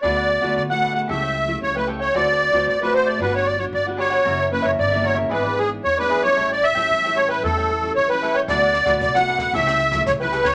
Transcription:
<<
  \new Staff \with { instrumentName = "Accordion" } { \time 4/4 \key d \major \tempo 4 = 114 d''4 d''16 fis''8 fis''16 e''4 cis''16 b'8 cis''16 | d''4 d''16 b'16 c''16 d''16 b'16 cis''16 d''16 cis''16 d''8 cis''8~ | cis''8 b'16 cis''16 d''8 cis''8 b'8 gis'8 cis''16 b'8 cis''16~ | cis''16 d''16 e''4 cis''16 b'16 a'4 cis''16 b'8 cis''16 |
d''4 d''16 fis''8 fis''16 e''4 cis''16 b'8 cis''16 | }
  \new Staff \with { instrumentName = "Cavaquinho" } { \time 4/4 \key d \major <d' a' b' fis''>16 <a' b' fis''>16 r16 <a' b' fis''>8 <a' b' fis''>16 <d' a' b' fis''>16 <a' b' fis''>16 <g' a' cis'' g''>16 <a' cis'' g''>16 r8. <a' cis'' g''>16 <g' a' cis'' g''>16 <a' cis'' g''>16 | <fis' a' c'' d''>16 <a' c'' d''>16 r16 <a' c'' d''>8 <a' c'' d''>16 <fis' a' c'' d''>16 <a' c'' d''>16 <d' g' b' fis''>16 <g' b' fis''>16 r8. <g' b' fis''>16 <d' g' b' fis''>16 <g' b' fis''>16 | <fis' ais' cis'' e''>16 <ais' cis'' e''>16 r16 <ais' cis'' e''>8 <ais' cis'' e''>16 <fis' ais' cis'' e''>16 <ais' cis'' e''>16 <e' gis' b' d''>16 <gis' b' d''>16 r8. <gis' b' d''>16 <e' gis' b' d''>16 <gis' b' d''>16 | <e' a' cis'' g''>16 <a' cis'' g''>16 r16 <a' cis'' g''>8 <a' cis'' g''>16 <e' a' cis'' g''>16 <a' cis'' g''>16 <e' a' cis'' g''>16 <a' cis'' g''>16 r8. <a' cis'' g''>16 <e' a' cis'' g''>16 <a' cis'' g''>16 |
<d' a' b' fis''>16 <a' b' fis''>16 r16 <a' b' fis''>8 <a' b' fis''>16 <d' a' b' fis''>16 <a' b' fis''>16 <g' a' cis'' g''>16 <a' cis'' g''>16 r8. <a' cis'' g''>16 <g' a' cis'' g''>16 <a' cis'' g''>16 | }
  \new Staff \with { instrumentName = "Nylon-string guitar" } { \time 4/4 \key d \major << { <a b fis'>8. <a b fis'>8 <a b fis'>8. <g a e'>8. <g a e'>8 <g a e'>8. | <a c' fis'>8. <a c' fis'>8 <a c' fis'>8. <b d' fis'>8. <b d' fis'>8 <b d' fis'>8. | <e ais cis'>16 r16 <e ais cis'>8 r16 <e ais cis'>8. <e b d'>8 <e b d'>8 r16 <e b d'>8 <g cis' e'>16~ | <g cis' e'>8 r16 <g cis' e'>8 <g cis' e'>8. <g cis' e'>8 r16 <g cis' e'>8 <g cis' e'>8. |
<a b fis'>8 r16 <a b fis'>8 <a b fis'>8. <g a e'>8 r16 <g a e'>8 <g a e'>8. | } \\ { d4 a,4 cis4 cis4 | d4 a,4 g4 d4 | fis,4 cis4 gis,4 gis,4 | a,4 e4 a,4 e4 |
d4 a,4 cis4 cis4 | } >> }
  \new Staff \with { instrumentName = "Upright bass" } { \clef bass \time 4/4 \key d \major d,8. d,16 d4 cis,4 cis,4 | d,8. d,16 a,,4 g,,4 g,,4 | fis,,8. fis,,16 g,,4 gis,,4 e,4 | a,,8. a,,16 a,4 e,4 a,,4 |
d,8. d,16 c,4 cis,4 cis,4 | }
  \new DrumStaff \with { instrumentName = "Drums" } \drummode { \time 4/4 r4 r4 r4 r4 | r4 r4 r4 r4 | r4 r4 r4 r4 | r4 r4 r4 r4 |
<hh bd ss>16 hh16 <hh ss>16 <hh bd ss>16 <hh bd>16 ss16 hh16 <bd ss>16 <hh bd>16 <hh ss>16 hh16 <hh bd ss>16 <hh bd ss>16 hh16 hh16 <bd ss>16 | }
>>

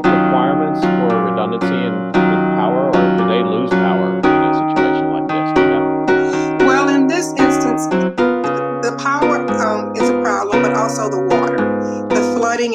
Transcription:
\new Staff \with { instrumentName = "Nylon-string guitar" } { \time 4/4 \key ees \minor \tempo 4 = 114 << { <ges des' f'>4. <ges des' f'>4. <ges des' f'>4 | <ges des' f'>4. <ges des' f'>4. <ges des' f'>4 | <des' ges' bes'>8 r8 <des' ges' bes'>4 r8 <des' ges' bes'>4 <des' ges' bes'>8~ | <des' ges' bes'>8 <des' ges' bes'>4. <des' ges' bes'>8 r8 <ges c' fes'>8 <ces' f' bes'>8~ |
<ces' f' bes'>4 r8 <ces' f' bes'>4. <ces' f' bes'>8 r8 | <ces' f' bes'>4. <ces' f' bes'>4. <ces' f' bes'>8 r8 | } \\ { ees2 bes,2 | ees2 bes,2 | ees2 ees2 | ees2 ees4 r4 |
des2 aes,2 | des2 aes,2 | } >> }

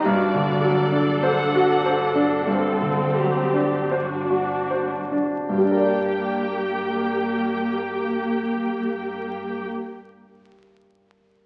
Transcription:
<<
  \new Staff \with { instrumentName = "Violin section" } { \time 4/4 \key g \minor \tempo 4 = 40 d''4 fis''4 r2 | g''1 | }
  \new Staff \with { instrumentName = "Viola section" } { \time 4/4 \key g \minor << { fis'8 a'4. a'8 g'8 fis'4 | g'1 | } \\ { d'4 d'4 c'4 d'4 | bes1 | } >> }
  \new Staff \with { instrumentName = "Grand piano" } { \time 4/4 \key g \minor g,16 d16 fis16 d'16 c''16 fis'16 c''16 d'16 g,16 d16 fis16 d'16 c''16 fis'16 c''16 d'16 | <g, g d' bes' d''>1 | }
  \new Staff \with { instrumentName = "Cello section" } { \clef bass \time 4/4 \key g \minor g,1 | g,1 | }
>>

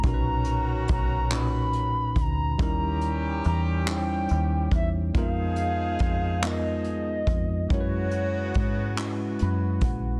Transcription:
<<
  \new Staff \with { instrumentName = "Soft synth lead" } { \time 6/8 \key b \major \tempo 4. = 47 ais''4 ais''8 b''4 ais''8 | ais''4 ais''8 g''4 e''8 | eis''4. dis''4. | cis''2 r4 | }
  \new Staff \with { instrumentName = "Tine electric piano" } { \time 6/8 \key b \major << { r2. | r2. | r2. | r2 b''8 fis''8 | } \\ { <ais, cis' dis' fis' ais' b'>4 r8 <ais, cis' dis' fis' b'>4 r8 | <g cis' dis' e' ais'>4 r8 <g cis' dis' e' c'' cis''>4 r8 | <gis b dis' eis' ais'>4 r8 <gis b dis' eis' ais'>4 r8 | <gis cis' e' fis' ais' b'>4 r8 <gis cis' e' fis' b'>4 r8 | } >> }
  \new Staff \with { instrumentName = "Horn section" } { \time 6/8 \key b \major <dis fis cis' fis'>2~ <dis fis cis' fis'>8 r8 | <e g cis' g'>2~ <e g cis' g'>8 r8 | <eis gis dis' gis'>2~ <eis gis dis' gis'>8 r8 | <cis fis b fis'>2~ <cis fis b fis'>8 r8 | }
  \new Staff \with { instrumentName = "Fingered electric bass" } { \clef bass \time 6/8 \key b \major b,,4 b,,4. d,8 | dis,4 e,4 dis,8 e,8 | eis,4 eis,4. eis,8 | fis,4 gis,4 fis,8 ais,,8 | }
  \new DrumStaff \with { instrumentName = "Drums" } \drummode { \time 6/8 <hh bd>8 hh8 <hh bd>8 <hc hh>8 hh8 <hh bd>8 | <hh bd>8 hh8 hh8 hc8 hh8 <hh bd>8 | <hh bd>8 hh8 <hh bd>8 hc8 hh8 <hh bd>8 | <hh bd>8 hh8 <hh bd>8 <hc hh>8 hh8 <hh bd>8 | }
>>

